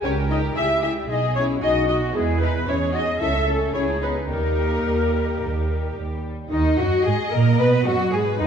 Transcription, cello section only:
0, 0, Header, 1, 2, 480
1, 0, Start_track
1, 0, Key_signature, 5, "minor"
1, 0, Tempo, 530504
1, 33, Time_signature, 4, 2, 24, 8
1, 2913, Tempo, 549954
1, 5793, Tempo, 535714
1, 7532, End_track
2, 0, Start_track
2, 0, Title_t, "Cello section"
2, 0, Program_c, 0, 48
2, 33, Note_on_c, 0, 70, 82
2, 503, Note_off_c, 0, 70, 0
2, 512, Note_on_c, 0, 67, 76
2, 991, Note_on_c, 0, 68, 90
2, 992, Note_off_c, 0, 67, 0
2, 1462, Note_off_c, 0, 68, 0
2, 1468, Note_on_c, 0, 66, 74
2, 1941, Note_off_c, 0, 66, 0
2, 1954, Note_on_c, 0, 64, 75
2, 2424, Note_off_c, 0, 64, 0
2, 2436, Note_on_c, 0, 68, 74
2, 2905, Note_off_c, 0, 68, 0
2, 2918, Note_on_c, 0, 69, 78
2, 3389, Note_off_c, 0, 69, 0
2, 3394, Note_on_c, 0, 68, 70
2, 3861, Note_off_c, 0, 68, 0
2, 3868, Note_on_c, 0, 67, 80
2, 5521, Note_off_c, 0, 67, 0
2, 5797, Note_on_c, 0, 63, 94
2, 6021, Note_off_c, 0, 63, 0
2, 6039, Note_on_c, 0, 66, 99
2, 6280, Note_off_c, 0, 66, 0
2, 6282, Note_on_c, 0, 68, 90
2, 6521, Note_off_c, 0, 68, 0
2, 6523, Note_on_c, 0, 70, 93
2, 6760, Note_off_c, 0, 70, 0
2, 6770, Note_on_c, 0, 71, 104
2, 7003, Note_off_c, 0, 71, 0
2, 7004, Note_on_c, 0, 66, 109
2, 7234, Note_off_c, 0, 66, 0
2, 7238, Note_on_c, 0, 68, 97
2, 7475, Note_off_c, 0, 68, 0
2, 7479, Note_on_c, 0, 63, 95
2, 7532, Note_off_c, 0, 63, 0
2, 7532, End_track
0, 0, End_of_file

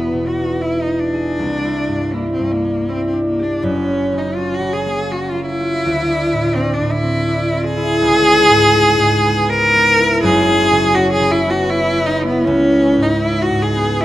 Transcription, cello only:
0, 0, Header, 1, 2, 480
1, 0, Start_track
1, 0, Tempo, 747198
1, 894, Time_signature, 3, 2, 24, 8
1, 2811, Tempo, 725514
1, 5211, Tempo, 741656
1, 7131, Tempo, 761421
1, 9068, End_track
2, 0, Start_track
2, 0, Title_t, "Cello"
2, 0, Program_c, 0, 42
2, 0, Note_on_c, 0, 59, 79
2, 176, Note_on_c, 0, 66, 65
2, 185, Note_off_c, 0, 59, 0
2, 394, Note_on_c, 0, 64, 67
2, 404, Note_off_c, 0, 66, 0
2, 525, Note_on_c, 0, 63, 64
2, 535, Note_off_c, 0, 64, 0
2, 639, Note_on_c, 0, 62, 82
2, 649, Note_off_c, 0, 63, 0
2, 1370, Note_on_c, 0, 58, 70
2, 1380, Note_off_c, 0, 62, 0
2, 1495, Note_off_c, 0, 58, 0
2, 1500, Note_on_c, 0, 60, 64
2, 1616, Note_on_c, 0, 58, 66
2, 1626, Note_off_c, 0, 60, 0
2, 1858, Note_on_c, 0, 60, 77
2, 1868, Note_off_c, 0, 58, 0
2, 1974, Note_off_c, 0, 60, 0
2, 1978, Note_on_c, 0, 60, 62
2, 2089, Note_off_c, 0, 60, 0
2, 2093, Note_on_c, 0, 58, 73
2, 2201, Note_on_c, 0, 62, 73
2, 2210, Note_off_c, 0, 58, 0
2, 2338, Note_on_c, 0, 61, 83
2, 2348, Note_off_c, 0, 62, 0
2, 2686, Note_on_c, 0, 63, 72
2, 2695, Note_off_c, 0, 61, 0
2, 2792, Note_on_c, 0, 65, 79
2, 2802, Note_off_c, 0, 63, 0
2, 2921, Note_on_c, 0, 66, 81
2, 2931, Note_off_c, 0, 65, 0
2, 3047, Note_on_c, 0, 68, 82
2, 3057, Note_off_c, 0, 66, 0
2, 3298, Note_on_c, 0, 66, 74
2, 3308, Note_off_c, 0, 68, 0
2, 3416, Note_on_c, 0, 65, 70
2, 3425, Note_off_c, 0, 66, 0
2, 3525, Note_off_c, 0, 65, 0
2, 3529, Note_on_c, 0, 64, 100
2, 4249, Note_on_c, 0, 60, 86
2, 4259, Note_off_c, 0, 64, 0
2, 4371, Note_on_c, 0, 62, 81
2, 4381, Note_off_c, 0, 60, 0
2, 4493, Note_on_c, 0, 64, 92
2, 4503, Note_off_c, 0, 62, 0
2, 4972, Note_on_c, 0, 68, 124
2, 4982, Note_off_c, 0, 64, 0
2, 6178, Note_on_c, 0, 70, 121
2, 6188, Note_off_c, 0, 68, 0
2, 6656, Note_off_c, 0, 70, 0
2, 6660, Note_on_c, 0, 68, 117
2, 7117, Note_on_c, 0, 66, 102
2, 7126, Note_off_c, 0, 68, 0
2, 7229, Note_off_c, 0, 66, 0
2, 7233, Note_on_c, 0, 68, 100
2, 7347, Note_on_c, 0, 64, 97
2, 7357, Note_off_c, 0, 68, 0
2, 7467, Note_on_c, 0, 66, 97
2, 7476, Note_off_c, 0, 64, 0
2, 7588, Note_on_c, 0, 64, 107
2, 7597, Note_off_c, 0, 66, 0
2, 7818, Note_on_c, 0, 63, 99
2, 7827, Note_off_c, 0, 64, 0
2, 7947, Note_off_c, 0, 63, 0
2, 7953, Note_on_c, 0, 59, 88
2, 8062, Note_on_c, 0, 61, 105
2, 8071, Note_off_c, 0, 59, 0
2, 8425, Note_on_c, 0, 63, 88
2, 8434, Note_off_c, 0, 61, 0
2, 8554, Note_on_c, 0, 64, 97
2, 8564, Note_off_c, 0, 63, 0
2, 8676, Note_on_c, 0, 66, 91
2, 8686, Note_off_c, 0, 64, 0
2, 8803, Note_on_c, 0, 68, 91
2, 8812, Note_off_c, 0, 66, 0
2, 9047, Note_on_c, 0, 64, 92
2, 9056, Note_off_c, 0, 68, 0
2, 9068, Note_off_c, 0, 64, 0
2, 9068, End_track
0, 0, End_of_file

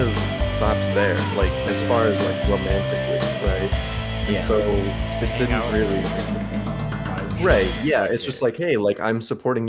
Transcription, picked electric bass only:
0, 0, Header, 1, 2, 480
1, 0, Start_track
1, 0, Key_signature, 0, "minor"
1, 0, Tempo, 510638
1, 1575, Time_signature, 4, 2, 24, 8
1, 8891, End_track
2, 0, Start_track
2, 0, Title_t, "Picked electric bass"
2, 0, Program_c, 0, 34
2, 0, Note_on_c, 0, 31, 107
2, 247, Note_off_c, 0, 31, 0
2, 373, Note_on_c, 0, 31, 89
2, 570, Note_off_c, 0, 31, 0
2, 618, Note_on_c, 0, 43, 104
2, 1208, Note_off_c, 0, 43, 0
2, 1334, Note_on_c, 0, 36, 87
2, 1531, Note_off_c, 0, 36, 0
2, 1559, Note_on_c, 0, 43, 107
2, 2157, Note_off_c, 0, 43, 0
2, 2295, Note_on_c, 0, 36, 84
2, 2492, Note_off_c, 0, 36, 0
2, 2530, Note_on_c, 0, 36, 95
2, 3124, Note_off_c, 0, 36, 0
2, 3256, Note_on_c, 0, 35, 88
2, 3453, Note_off_c, 0, 35, 0
2, 3497, Note_on_c, 0, 33, 103
2, 6953, Note_off_c, 0, 33, 0
2, 7051, Note_on_c, 0, 33, 99
2, 7250, Note_off_c, 0, 33, 0
2, 8891, End_track
0, 0, End_of_file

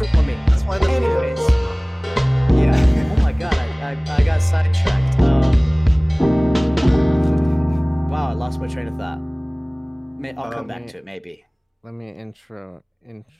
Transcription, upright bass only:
0, 0, Header, 1, 2, 480
1, 0, Start_track
1, 0, Key_signature, -3, "major"
1, 0, Tempo, 674157
1, 1057, Time_signature, 4, 2, 24, 8
1, 9338, End_track
2, 0, Start_track
2, 0, Title_t, "Upright bass"
2, 0, Program_c, 0, 32
2, 0, Note_on_c, 0, 34, 78
2, 76, Note_off_c, 0, 34, 0
2, 99, Note_on_c, 0, 38, 96
2, 554, Note_off_c, 0, 38, 0
2, 579, Note_on_c, 0, 39, 82
2, 1058, Note_off_c, 0, 39, 0
2, 1058, Note_on_c, 0, 41, 92
2, 1514, Note_off_c, 0, 41, 0
2, 1538, Note_on_c, 0, 36, 80
2, 1994, Note_off_c, 0, 36, 0
2, 2019, Note_on_c, 0, 39, 80
2, 2246, Note_off_c, 0, 39, 0
2, 2262, Note_on_c, 0, 38, 78
2, 2488, Note_off_c, 0, 38, 0
2, 2503, Note_on_c, 0, 39, 76
2, 2956, Note_off_c, 0, 39, 0
2, 2979, Note_on_c, 0, 41, 92
2, 3435, Note_off_c, 0, 41, 0
2, 3459, Note_on_c, 0, 36, 81
2, 3914, Note_off_c, 0, 36, 0
2, 3942, Note_on_c, 0, 39, 88
2, 4396, Note_off_c, 0, 39, 0
2, 4423, Note_on_c, 0, 38, 70
2, 4877, Note_off_c, 0, 38, 0
2, 4895, Note_on_c, 0, 39, 81
2, 7760, Note_off_c, 0, 39, 0
2, 9338, End_track
0, 0, End_of_file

